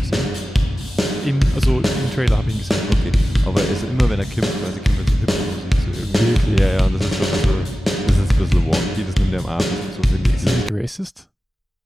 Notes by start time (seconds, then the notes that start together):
0.13 snare, hi-hat pedal, open hi-hat
0.34 hi-hat pedal, open hi-hat
0.56 kick, hi-hat pedal, open hi-hat
0.77 hi-hat pedal, open hi-hat
0.99 snare, hi-hat pedal, open hi-hat
1.20 hi-hat pedal, open hi-hat
1.42 kick, hi-hat pedal, open hi-hat
1.63 kick, hi-hat pedal, open hi-hat
1.84 snare, hi-hat pedal, open hi-hat
2.06 hi-hat pedal, open hi-hat
2.28 kick, hi-hat pedal, open hi-hat
2.49 hi-hat pedal, open hi-hat
2.71 snare, hi-hat pedal, open hi-hat
2.92 kick, hi-hat pedal, open hi-hat
3.14 kick, hi-hat pedal, open hi-hat
3.35 kick, hi-hat pedal, open hi-hat
3.57 snare, hi-hat pedal, open hi-hat
3.78 hi-hat pedal, open hi-hat
4.00 kick, hi-hat pedal, open hi-hat
4.22 hi-hat pedal, open hi-hat
4.43 snare, hi-hat pedal, open hi-hat
4.64 hi-hat pedal, open hi-hat
4.86 kick, hi-hat pedal, open hi-hat
5.07 kick, hi-hat pedal, open hi-hat
5.28 snare, hi-hat pedal, open hi-hat
5.50 hi-hat pedal, open hi-hat
5.72 kick, hi-hat pedal, open hi-hat
5.93 hi-hat pedal, open hi-hat
6.14 snare, hi-hat pedal, open hi-hat
6.36 kick, hi-hat pedal, open hi-hat
6.57 kick, hi-hat pedal, open hi-hat
6.79 kick, hi-hat pedal, open hi-hat
7.01 snare
7.11 snare
7.22 snare
7.33 snare
7.44 kick, closed hi-hat
7.65 closed hi-hat
7.86 snare, closed hi-hat
8.08 kick, closed hi-hat
8.30 kick, closed hi-hat
8.51 kick, closed hi-hat
8.73 snare, closed hi-hat
8.95 closed hi-hat
9.16 kick, closed hi-hat
9.38 closed hi-hat
9.60 snare, closed hi-hat
9.81 closed hi-hat
10.04 kick, closed hi-hat
10.25 kick, closed hi-hat
10.47 snare, closed hi-hat